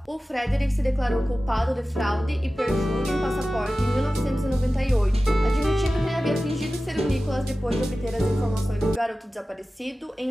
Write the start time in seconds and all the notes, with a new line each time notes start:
0.47 G1
1.09 F#3 B3 E4 A4 C#5
1.57 D2
1.95 F#3 B3 E4 A4 C#5
2.55 A4, muted upright bass stroke
2.67 G1 E3 G3 A3 D4 G4 B4, open hi-hat
3.05 F#4, closed hi-hat
3.41 F#4, closed hi-hat
3.66 A4, open hi-hat
3.78 G1, open hi-hat
4.15 E3 A3 D4 G4 B4, closed hi-hat
4.52 F#1, open hi-hat
4.88 G1, open hi-hat
5.13 snare
5.25 E3 A3 D4 G4 A4 B4, closed hi-hat
5.50 open hi-hat
5.62 G#1 G4, closed hi-hat
5.86 E4, kick, ride
5.98 B1
6.24 E3 A3 D4 G4 B4
6.36 closed hi-hat
6.48 snare
6.60 snare, open hi-hat
6.73 closed hi-hat
6.96 F#1 D3 G3 C#4 F#4 A4, snare
7.09 G1, open hi-hat
7.47 closed hi-hat
7.70 E3 A3 D4 G4 B4, snare
7.83 closed hi-hat
8.07 open hi-hat
8.19 G1 D3 G3 C#4 F#4 A4, open hi-hat
8.56 closed hi-hat
8.81 E3 A3 D4 G4 A4, open hi-hat